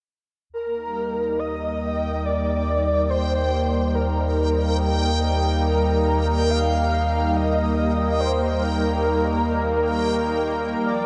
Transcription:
0, 0, Header, 1, 6, 480
1, 0, Start_track
1, 0, Key_signature, -3, "major"
1, 0, Tempo, 857143
1, 286, Time_signature, 3, 2, 24, 8
1, 6193, End_track
2, 0, Start_track
2, 0, Title_t, "Synth texture"
2, 0, Program_c, 0, 99
2, 288, Note_on_c, 0, 79, 70
2, 6057, Note_off_c, 0, 79, 0
2, 6193, End_track
3, 0, Start_track
3, 0, Title_t, "Soft synth lead"
3, 0, Program_c, 1, 80
3, 300, Note_on_c, 1, 70, 86
3, 780, Note_on_c, 1, 75, 93
3, 789, Note_off_c, 1, 70, 0
3, 1262, Note_on_c, 1, 74, 99
3, 1270, Note_off_c, 1, 75, 0
3, 1736, Note_on_c, 1, 72, 90
3, 1744, Note_off_c, 1, 74, 0
3, 2210, Note_on_c, 1, 70, 71
3, 2219, Note_off_c, 1, 72, 0
3, 2928, Note_off_c, 1, 70, 0
3, 3169, Note_on_c, 1, 70, 91
3, 3641, Note_on_c, 1, 77, 96
3, 3649, Note_off_c, 1, 70, 0
3, 4124, Note_on_c, 1, 75, 100
3, 4132, Note_off_c, 1, 77, 0
3, 4594, Note_on_c, 1, 72, 90
3, 4602, Note_off_c, 1, 75, 0
3, 4833, Note_on_c, 1, 70, 88
3, 4841, Note_off_c, 1, 72, 0
3, 5800, Note_off_c, 1, 70, 0
3, 6075, Note_on_c, 1, 74, 90
3, 6193, Note_off_c, 1, 74, 0
3, 6193, End_track
4, 0, Start_track
4, 0, Title_t, "Analog synth pad"
4, 0, Program_c, 2, 89
4, 367, Note_on_c, 2, 58, 82
4, 420, Note_on_c, 2, 63, 70
4, 480, Note_on_c, 2, 55, 63
4, 773, Note_on_c, 2, 70, 84
4, 6050, Note_off_c, 2, 63, 0
4, 6056, Note_off_c, 2, 55, 0
4, 6091, Note_on_c, 2, 53, 69
4, 6193, Note_off_c, 2, 53, 0
4, 6193, Note_off_c, 2, 58, 0
4, 6193, Note_off_c, 2, 70, 0
4, 6193, End_track
5, 0, Start_track
5, 0, Title_t, "Synth drone"
5, 0, Program_c, 3, 95
5, 288, Note_on_c, 3, 51, 67
5, 289, Note_on_c, 3, 58, 69
5, 6193, Note_off_c, 3, 51, 0
5, 6193, Note_off_c, 3, 58, 0
5, 6193, End_track
6, 0, Start_track
6, 0, Title_t, "Sub bass"
6, 0, Program_c, 4, 38
6, 278, Note_on_c, 4, 39, 79
6, 6018, Note_off_c, 4, 39, 0
6, 6037, Note_on_c, 4, 39, 79
6, 6193, Note_off_c, 4, 39, 0
6, 6193, End_track
0, 0, End_of_file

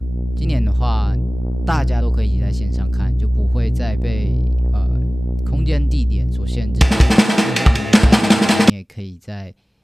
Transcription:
0, 0, Header, 1, 3, 480
1, 0, Start_track
1, 0, Tempo, 500000
1, 8350, End_track
2, 0, Start_track
2, 0, Title_t, "Detuned saw bass"
2, 0, Program_c, 0, 39
2, 0, Note_on_c, 0, 35, 92
2, 802, Note_off_c, 0, 35, 0
2, 817, Note_on_c, 0, 35, 91
2, 6526, Note_off_c, 0, 35, 0
2, 6539, Note_on_c, 0, 35, 101
2, 7338, Note_off_c, 0, 35, 0
2, 7435, Note_on_c, 0, 37, 103
2, 7598, Note_off_c, 0, 37, 0
2, 7614, Note_on_c, 0, 30, 90
2, 7777, Note_off_c, 0, 30, 0
2, 7791, Note_on_c, 0, 35, 96
2, 8350, Note_off_c, 0, 35, 0
2, 8350, End_track
3, 0, Start_track
3, 0, Title_t, "Drums"
3, 6537, Note_on_c, 9, 51, 89
3, 6540, Note_on_c, 9, 36, 111
3, 6630, Note_on_c, 9, 38, 45
3, 6633, Note_off_c, 9, 51, 0
3, 6636, Note_off_c, 9, 36, 0
3, 6721, Note_on_c, 9, 36, 89
3, 6726, Note_off_c, 9, 38, 0
3, 6728, Note_on_c, 9, 51, 71
3, 6814, Note_on_c, 9, 38, 44
3, 6817, Note_off_c, 9, 36, 0
3, 6824, Note_off_c, 9, 51, 0
3, 6895, Note_off_c, 9, 38, 0
3, 6895, Note_on_c, 9, 38, 108
3, 6900, Note_on_c, 9, 51, 88
3, 6991, Note_off_c, 9, 38, 0
3, 6994, Note_on_c, 9, 38, 58
3, 6996, Note_off_c, 9, 51, 0
3, 7083, Note_on_c, 9, 51, 62
3, 7085, Note_off_c, 9, 38, 0
3, 7085, Note_on_c, 9, 38, 45
3, 7179, Note_off_c, 9, 51, 0
3, 7181, Note_off_c, 9, 38, 0
3, 7258, Note_on_c, 9, 51, 81
3, 7354, Note_off_c, 9, 51, 0
3, 7356, Note_on_c, 9, 36, 85
3, 7443, Note_on_c, 9, 51, 65
3, 7452, Note_off_c, 9, 36, 0
3, 7539, Note_off_c, 9, 51, 0
3, 7612, Note_on_c, 9, 51, 77
3, 7619, Note_on_c, 9, 38, 103
3, 7708, Note_off_c, 9, 51, 0
3, 7712, Note_on_c, 9, 36, 98
3, 7715, Note_off_c, 9, 38, 0
3, 7799, Note_on_c, 9, 38, 105
3, 7800, Note_on_c, 9, 51, 71
3, 7808, Note_off_c, 9, 36, 0
3, 7895, Note_off_c, 9, 38, 0
3, 7896, Note_off_c, 9, 51, 0
3, 7896, Note_on_c, 9, 38, 48
3, 7970, Note_off_c, 9, 38, 0
3, 7970, Note_on_c, 9, 38, 92
3, 7970, Note_on_c, 9, 51, 84
3, 8066, Note_off_c, 9, 38, 0
3, 8066, Note_off_c, 9, 51, 0
3, 8074, Note_on_c, 9, 38, 53
3, 8146, Note_on_c, 9, 51, 67
3, 8153, Note_off_c, 9, 38, 0
3, 8153, Note_on_c, 9, 38, 50
3, 8242, Note_off_c, 9, 51, 0
3, 8249, Note_off_c, 9, 38, 0
3, 8249, Note_on_c, 9, 38, 43
3, 8345, Note_off_c, 9, 38, 0
3, 8350, End_track
0, 0, End_of_file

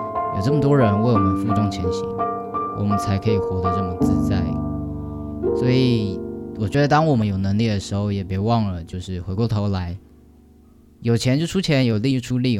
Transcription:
0, 0, Header, 1, 2, 480
1, 0, Start_track
1, 0, Key_signature, -2, "minor"
1, 0, Tempo, 1327434
1, 415, Tempo, 1398601
1, 895, Tempo, 1459854
1, 1375, Time_signature, 4, 2, 24, 8
1, 1375, Tempo, 1418440
1, 4123, End_track
2, 0, Start_track
2, 0, Title_t, "Felt piano"
2, 0, Program_c, 0, 0
2, 0, Control_c, 0, 64, 127
2, 0, Note_on_c, 0, 45, 52
2, 0, Note_on_c, 0, 69, 45
2, 0, Note_on_c, 0, 77, 40
2, 0, Note_on_c, 0, 84, 46
2, 50, Note_off_c, 0, 84, 0
2, 55, Note_off_c, 0, 77, 0
2, 55, Note_on_c, 0, 77, 41
2, 56, Note_on_c, 0, 84, 44
2, 160, Note_off_c, 0, 77, 0
2, 160, Note_off_c, 0, 84, 0
2, 173, Note_off_c, 0, 69, 0
2, 173, Note_on_c, 0, 69, 45
2, 292, Note_on_c, 0, 77, 40
2, 292, Note_on_c, 0, 84, 42
2, 366, Note_off_c, 0, 69, 0
2, 402, Note_off_c, 0, 45, 0
2, 402, Note_off_c, 0, 84, 0
2, 403, Note_off_c, 0, 77, 0
2, 416, Note_on_c, 0, 43, 50
2, 416, Note_on_c, 0, 86, 60
2, 422, Control_c, 0, 64, 0
2, 509, Control_c, 0, 64, 127
2, 529, Note_off_c, 0, 86, 0
2, 533, Note_on_c, 0, 77, 39
2, 534, Note_on_c, 0, 86, 40
2, 640, Note_off_c, 0, 77, 0
2, 641, Note_off_c, 0, 86, 0
2, 652, Note_on_c, 0, 70, 38
2, 770, Note_on_c, 0, 77, 40
2, 773, Note_on_c, 0, 86, 41
2, 845, Note_off_c, 0, 70, 0
2, 881, Note_off_c, 0, 77, 0
2, 882, Note_off_c, 0, 86, 0
2, 893, Note_on_c, 0, 86, 44
2, 1008, Note_off_c, 0, 86, 0
2, 1011, Note_on_c, 0, 77, 37
2, 1013, Note_on_c, 0, 86, 39
2, 1121, Note_off_c, 0, 77, 0
2, 1123, Note_off_c, 0, 86, 0
2, 1134, Note_on_c, 0, 70, 40
2, 1255, Note_on_c, 0, 77, 36
2, 1256, Note_on_c, 0, 86, 42
2, 1328, Note_off_c, 0, 70, 0
2, 1362, Note_off_c, 0, 43, 0
2, 1362, Note_off_c, 0, 77, 0
2, 1363, Note_off_c, 0, 86, 0
2, 1374, Note_on_c, 0, 38, 40
2, 1375, Note_on_c, 0, 31, 37
2, 1383, Control_c, 0, 64, 0
2, 1471, Control_c, 0, 64, 127
2, 1855, Note_on_c, 0, 65, 36
2, 1862, Note_on_c, 0, 67, 33
2, 1869, Note_on_c, 0, 70, 34
2, 2872, Note_off_c, 0, 38, 0
2, 2873, Note_off_c, 0, 31, 0
2, 3354, Note_off_c, 0, 65, 0
2, 3360, Note_off_c, 0, 67, 0
2, 3368, Note_off_c, 0, 70, 0
2, 4052, Control_c, 0, 64, 0
2, 4123, End_track
0, 0, End_of_file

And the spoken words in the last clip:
有这么多人为我们负重前行，我们才可以活得这么自在。所以，我觉得当我们有能力的时候，也别忘了，就是回过头来。有钱就出钱，有力就出力。